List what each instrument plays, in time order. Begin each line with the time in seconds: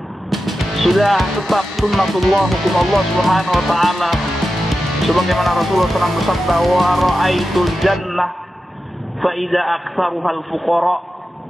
0.32 snare
0.47 snare
0.61 picked electric bass A1, overdriven electric guitar A2 E3 A3, kick, crash
0.76 crash
0.90 picked electric bass A1, overdriven electric guitar A2 E3, snare, crash
1.05 crash
1.19 picked electric bass D2, overdriven electric guitar D3 A3 D4, kick, crash
1.34 crash
1.49 snare, crash
1.64 crash
1.79 kick, crash
1.93 picked electric bass A1, overdriven electric guitar A2 E3 A3, kick, crash
2.08 muted picked electric bass stroke, muted overdriven electric guitar stroke, muted distorted electric guitar stroke, snare, crash
2.22 picked electric bass G2, overdriven electric guitar G3 D4 G4, kick, crash
2.37 picked electric bass A1, overdriven electric guitar A2 E3, crash
2.52 picked electric bass A1, overdriven electric guitar A2 E3 A3, kick, crash
2.67 snare, crash
2.81 picked electric bass C#2, overdriven electric guitar C#3 G#3 C#4, kick, crash
2.95 picked electric bass A1, overdriven electric guitar A2 E3 A3, kick, crash
3.10 crash
3.24 picked electric bass A1, overdriven electric guitar A2 E3, snare, crash
3.39 crash
3.53 picked electric bass D2, overdriven electric guitar D3 A3 D4, kick, crash
3.68 crash
3.83 snare, crash
3.98 crash
4.13 picked electric bass D2, overdriven electric guitar D3 A3 D4, kick, crash
4.26 picked electric bass C#2, overdriven electric guitar C#3 G#3 C#4, crash
4.42 picked electric bass A1, overdriven electric guitar A2 E3 A3, snare, crash
4.57 crash
4.71 picked electric bass D2, overdriven electric guitar D3 A3 D4, kick, crash
4.86 crash
5.01 picked electric bass A1, overdriven electric guitar A2 E3 A3, snare, crash
5.15 picked electric bass F#2, overdriven electric guitar F#3 C#4 F#4, snare
5.30 picked electric bass A1, overdriven electric guitar A2 E3 A3, lead electric guitar E4 E5, kick, open hi-hat
5.46 picked electric bass A1, lead electric guitar G4 G5, kick, open hi-hat
5.59 picked electric bass A1, overdriven electric guitar A2 E3 A3, snare, open hi-hat
5.76 picked electric bass A1, lead electric guitar A4 A5, open hi-hat
5.83 kick
5.88 picked electric bass A1, overdriven electric guitar A2 E3 A3, kick, open hi-hat
6.06 picked electric bass A1, lead electric guitar A4 A5, open hi-hat
6.18 picked electric bass A1, overdriven electric guitar A2 E3 A3, snare, open hi-hat
6.35 picked electric bass F#1, lead electric guitar F#4 F#5, kick, open hi-hat
6.49 picked electric bass G1, overdriven electric guitar G2 D3 G3, lead electric guitar G4, kick, open hi-hat
6.53 lead electric guitar G5
6.65 picked electric bass G1, kick, open hi-hat
6.79 picked electric bass G1, overdriven electric guitar G2 D3 G3, snare, open hi-hat
6.93 picked electric bass G1, open hi-hat
7.01 kick
7.08 picked electric bass G1, overdriven electric guitar G2 D3 G3, kick, open hi-hat
7.23 picked electric bass G1, open hi-hat
7.37 picked electric bass G1, overdriven electric guitar G2 D3 G3, snare, open hi-hat
7.52 picked electric bass G1, snare
7.67 picked electric bass A1, overdriven electric guitar A2 E3 A3, lead electric guitar A5, kick, snare
7.79 picked electric bass A1, overdriven electric guitar A2 E3 A3, lead electric guitar A5, kick, crash